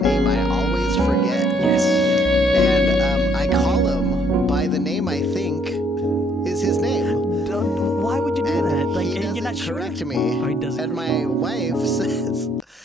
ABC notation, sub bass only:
X:1
M:4/4
L:1/8
Q:"Swing 16ths" 1/4=95
K:F#
V:1 name="Sub bass" clef=bass
G,,,3 C,, z3 B,,, | G,,,3 C,, D,,, G,,, B,,, z | z8 | z8 |
z8 |]